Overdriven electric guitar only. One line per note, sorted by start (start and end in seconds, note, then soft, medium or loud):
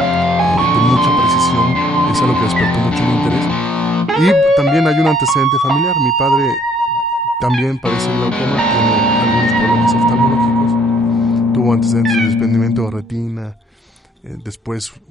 0.00 0.54 F2 medium
0.00 0.54 C3 medium
0.58 0.92 F2 medium
0.58 0.93 D3 medium
0.96 1.14 F2 medium
0.96 1.14 D3 medium
1.17 1.71 F2 medium
1.17 1.71 C3 medium
1.75 2.09 F2 medium
1.75 2.09 D3 medium
2.13 2.31 F2 medium
2.13 2.31 D3 medium
2.34 2.87 F2 medium
2.34 2.88 C3 medium
2.91 3.25 F2 medium
2.91 3.25 D3 medium
3.30 3.48 F2 medium
3.30 3.48 D3 medium
3.49 3.99 A#2 medium
3.49 3.99 F3 medium
7.85 8.27 B2 medium
7.85 8.27 F#3 medium
8.32 8.54 B2 medium
8.32 8.54 G#3 medium
8.55 12.77 A#2 medium
8.55 12.78 G#3 medium
8.55 12.79 C4 medium
8.55 12.80 D4 medium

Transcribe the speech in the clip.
eh, de mucha precisión, es algo que despertó mucho mi interés. Y también hay un antecedente familiar. Mi padre también padece glaucoma, tiene algunos problemas oftalmológicos, tuvo antecedentes de desprendimiento de retina, después